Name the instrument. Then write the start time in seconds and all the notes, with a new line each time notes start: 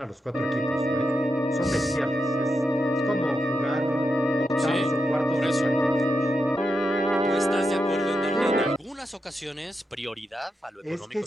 tonewheel organ
0.34 C3 D4 D#4 A#4
4.50 C3 D4 D#4 A#4
6.57 G3 D4 F4 G#4 B4
8.34 A3 B3
8.41 C4 D4
8.46 E4 F4
8.52 G4 A4
8.57 B4 C5
8.63 C#3 D#4 E4 B4 D5